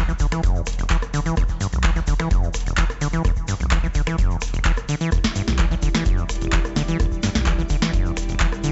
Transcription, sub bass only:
0.00 0.14 B1 medium
0.32 0.40 E1 medium
0.67 0.96 E1 loud
1.02 1.31 E1 medium
1.37 1.66 E1 loud
1.73 2.01 B1 medium
2.20 2.27 E1 loud
2.54 2.83 E1 loud
2.90 3.19 E1 medium
3.25 3.54 E1 loud
3.60 3.89 B1 medium
4.07 4.15 E1 loud
4.42 4.71 E1 medium
4.77 4.85 E1 medium
5.12 5.41 E1 loud
5.48 5.76 B1 loud
5.95 6.02 E1 loud
6.29 6.58 E1 medium
6.65 6.94 E1 medium
7.00 7.29 E1 loud
7.35 7.64 B1 loud
7.82 7.90 E1 medium
8.17 8.46 E1 loud
8.52 8.71 E1 medium

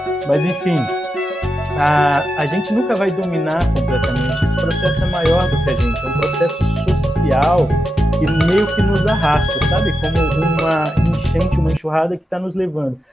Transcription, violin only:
0.00 0.30 F#5 medium
0.35 0.60 G#5 medium
0.63 1.18 F#5 loud
1.16 1.45 E5 medium
1.44 3.34 A5 medium
3.91 4.72 F#6 loud
4.70 4.96 G#6 loud
4.97 5.75 G#6 loud
5.80 6.85 E6 medium
8.27 9.10 F#6 loud
9.09 9.35 G#6 loud
9.36 10.13 G#6 loud
10.18 11.22 E6 medium

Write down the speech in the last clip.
Mas, enfim, a, a gente nunca vai dominar completamente. Esse processo é maior do que a gente, é um processo social que meio que nos arrasta, sabe? Como uma enchente, uma enxurrada que está nos levando.